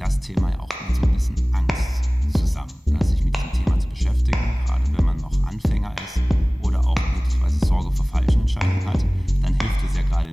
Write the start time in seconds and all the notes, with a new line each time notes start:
0.04 F#1, shaker
0.24 shaker
0.37 kick, shaker
0.71 finger snap, shaker
0.89 B1, shaker
1.03 kick, shaker
1.36 B1, shaker
1.56 shaker
1.69 finger snap, kick, shaker
1.89 shaker
2.03 shaker
2.21 D2, shaker
2.35 kick, shaker
2.55 shaker
2.69 shaker
2.87 D2, shaker
3.01 kick, shaker
3.19 F#1, shaker
3.35 finger snap, shaker
3.52 B1, shaker
3.67 kick, shaker
4.00 B1, shaker
4.19 shaker
4.33 finger snap, kick, shaker
4.67 shaker
4.84 D2, shaker
4.99 F#1, kick, shaker
5.19 shaker
5.31 F#1, shaker
5.51 shaker
5.65 kick, shaker
5.98 finger snap, shaker
6.16 B1, shaker
6.31 kick, shaker
6.64 B1, shaker
6.83 shaker
6.97 finger snap, kick, shaker
7.16 shaker
7.30 shaker
7.48 D2, shaker
7.62 F#1, kick, shaker
7.81 shaker
7.96 shaker
8.14 B1, shaker
8.28 kick, shaker
8.48 shaker
8.61 F#2, finger snap, shaker
8.81 shaker
8.95 kick, shaker
9.27 F#1, shaker
9.47 shaker
9.60 finger snap, kick, shaker
9.94 shaker
10.12 A1, shaker